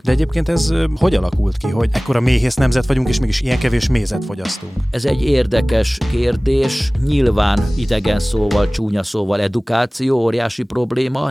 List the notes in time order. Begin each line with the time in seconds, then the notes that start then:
0.07 A1 C#3 A3 G#4, kick
0.55 A1 C#3 A3 G#4
1.01 B1 C#3 A3 G#4, kick
1.33 A1, kick
1.63 C#3 A3 G#4
1.80 kick
1.95 snare
2.26 A1, kick
2.57 F#1 E3 A3 F#4, kick
3.05 F#1 E3 A3 F#4
3.51 G#1 E3 A3 F#4, kick, snare
3.83 F#1, kick
4.13 E3 A3 F#4
4.45 snare
4.76 F#1
5.07 B1 D3 B3 A4, kick
5.55 B1 D3 B3 A4
5.70 cross-stick
6.01 C#2 D3 B3 A4, kick, snare
6.32 B1, kick
6.63 D3 B3 A4, snare
6.80 kick
6.95 kick
7.11 kick
7.26 B1, kick
7.43 kick
7.57 E1 E3 B3 G#4, kick, closed hi-hat, crash
7.88 closed hi-hat, cabasa
8.05 E1 E3 B3 G#4 B4, high woodblock
8.20 closed hi-hat
8.37 A4
8.51 F#1 E3 B3 G#4 B4, kick, snare, closed hi-hat, cabasa, high woodblock